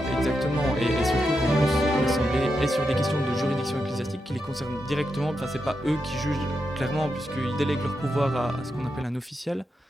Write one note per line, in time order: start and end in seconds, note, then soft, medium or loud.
0.00 0.73 G3 medium
0.00 0.78 G3 medium
0.00 0.76 C4 medium
0.00 0.78 G4 medium
0.00 1.47 C5 medium
0.00 1.50 C5 medium
0.00 0.11 E5 medium
0.00 0.71 G5 medium
0.04 0.09 C2 medium
0.04 0.28 E4 medium
0.04 0.09 G4 medium
0.04 0.28 E5 medium
0.16 0.22 C2 medium
0.16 0.21 G4 soft
0.27 0.34 C2 medium
0.27 0.53 C4 medium
0.27 0.33 G4 medium
0.27 0.35 C5 medium
0.27 0.51 C5 medium
0.40 0.46 C2 medium
0.40 0.45 G4 medium
0.51 0.57 C2 medium
0.51 0.77 D4 loud
0.51 0.57 G4 medium
0.51 0.75 D5 medium
0.64 0.69 C2 medium
0.64 0.69 G4 medium
0.76 0.81 C2 medium
0.76 1.48 E3 medium
0.76 1.49 A3 medium
0.76 1.01 E4 loud
0.76 1.49 E4 medium
0.76 0.81 A4 medium
0.76 1.48 A4 medium
0.76 1.00 E5 medium
0.76 1.48 E5 medium
0.87 0.93 C2 medium
0.87 0.92 A4 medium
0.99 1.05 C2 medium
0.99 1.25 F#4 loud
0.99 1.04 A4 loud
0.99 1.24 F#5 loud
0.99 1.23 F#5 medium
1.11 1.17 C2 medium
1.11 1.16 A4 medium
1.23 1.48 E4 loud
1.23 1.29 E5 medium
1.23 1.48 E5 loud
1.35 1.41 C2 medium
1.35 1.40 A4 medium
1.47 1.54 D2 loud
1.47 2.16 D3 medium
1.47 2.21 G3 medium
1.47 2.17 B3 medium
1.47 1.96 D4 loud
1.47 2.17 G4 medium
1.47 1.59 B4 medium
1.47 2.23 B4 medium
1.47 1.73 D5 loud
1.47 1.95 D5 loud
1.47 4.17 D5 medium
1.47 2.20 G5 medium
1.60 1.65 D2 medium
1.60 1.65 B4 medium
1.72 1.76 D2 medium
1.72 1.77 B4 medium
1.83 1.88 D2 medium
1.83 1.89 B4 medium
1.95 2.00 D2 loud
1.95 2.20 C4 loud
1.95 2.00 B4 medium
1.95 2.22 C5 medium
1.95 2.20 C5 medium
2.08 2.13 D2 medium
2.08 2.13 B4 medium
2.19 2.24 D2 medium
2.19 2.95 F#3 medium
2.19 2.28 B3 loud
2.19 2.93 C4 medium
2.19 2.94 F#4 medium
2.19 2.44 B4 medium
2.19 2.45 B4 medium
2.19 2.25 C5 medium
2.19 2.95 C5 medium
2.19 4.21 D5 medium
2.19 2.92 F#5 medium
2.31 2.36 D2 medium
2.31 2.37 C5 medium
2.43 2.48 D2 medium
2.43 2.68 A3 medium
2.43 2.71 A4 medium
2.43 2.69 A4 medium
2.43 2.49 C5 medium
2.55 2.60 D2 medium
2.55 2.61 C5 medium
2.68 2.92 C4 medium
2.68 2.93 C5 medium
2.68 2.92 C5 medium
2.79 2.84 D2 medium
2.79 2.85 C5 medium
2.92 2.97 G2 medium
2.92 3.63 G2 medium
2.92 4.17 G3 medium
2.92 4.16 B3 medium
2.92 3.67 B3 medium
2.92 4.14 G4 medium
2.92 3.65 B4 medium
2.92 2.98 B4 medium
2.92 3.67 B4 medium
2.92 4.17 B4 medium
2.92 4.21 G5 medium
3.04 3.09 G2 soft
3.04 3.11 B4 soft
3.16 3.21 G2 soft
3.16 3.22 B4 soft
3.29 3.34 G2 soft
3.29 3.34 B4 soft
3.40 3.46 G2 medium
3.40 3.47 B4 medium
3.54 3.59 G2 soft
3.54 3.59 B4 soft
3.66 3.71 G2 soft
3.66 3.72 B4 soft
3.78 3.83 G2 soft
3.78 3.84 B4 soft
3.91 3.96 G2 medium
3.91 3.97 B4 medium
4.04 4.09 G2 soft
4.04 4.09 B4 soft
4.28 4.33 G2 soft
4.28 4.34 B4 soft
4.39 5.81 G1 soft
4.39 5.82 G2 soft
4.39 5.09 B4 soft
4.39 5.10 B4 soft
4.39 4.47 D5 soft
4.39 5.09 D5 soft
4.39 4.63 D5 soft
4.39 4.46 D6 medium
4.64 4.90 B4 soft
4.64 4.89 B4 soft
4.64 4.90 B5 medium
4.89 4.98 B3 soft
4.89 4.98 D4 soft
4.89 5.13 C5 soft
4.89 5.14 D5 soft
4.89 5.13 C6 medium
5.13 5.86 G4 soft
5.13 5.84 B4 soft
5.13 5.38 B4 soft
5.13 5.84 D5 soft
5.13 5.22 D5 medium
5.13 5.20 D6 medium
5.36 5.61 D5 soft
5.36 5.62 E5 medium
5.36 5.63 E6 medium
5.61 5.70 B3 medium
5.61 5.71 D4 medium
5.61 5.86 B4 soft
5.61 5.71 D5 medium
5.61 5.84 D6 medium
5.84 7.25 F#1 medium
5.84 7.25 F#2 medium
5.84 7.02 A4 medium
5.84 6.09 C5 medium
5.84 7.25 C5 medium
5.84 7.24 D5 medium
5.84 6.08 D5 soft
5.84 7.01 A5 medium
6.08 6.33 C5 soft
6.08 6.32 D5 medium
6.32 6.41 C4 medium
6.32 6.42 D4 medium
6.32 6.56 B4 medium
6.32 6.56 D5 medium
6.56 6.80 C5 medium
6.56 6.81 C5 medium
6.79 7.03 D5 medium
6.79 7.03 D5 soft
7.04 7.12 C4 medium
7.04 7.12 D4 medium
7.04 7.28 C5 medium
7.27 7.96 G1 medium
7.27 7.96 G2 medium
7.27 7.95 B3 medium
7.27 7.95 D4 medium
7.27 7.98 B4 medium
7.27 7.61 B4 medium
7.27 8.02 B4 medium
7.27 7.95 D5 medium
7.27 7.36 D5 medium
7.27 7.50 D6 medium
7.51 7.61 B4 medium
7.51 7.77 B5 medium
7.63 7.99 A4 soft
7.75 7.83 D5 medium
7.75 7.99 D6 medium
7.99 8.73 E1 medium
7.99 8.73 E2 soft
7.99 8.73 G3 soft
7.99 8.72 D4 soft
7.99 8.71 G4 medium
7.99 8.73 G4 soft
7.99 8.72 D5 soft
7.99 8.48 E5 medium
7.99 8.48 E6 medium
8.49 8.57 D5 soft
8.49 8.55 D6 medium
8.72 9.03 D2 soft
8.72 9.03 D3 medium
8.72 9.03 F#3 soft
8.72 9.03 D4 soft
8.72 9.03 F#4 soft
8.72 9.03 A4 soft
8.72 9.03 D5 soft
8.72 9.03 A5 medium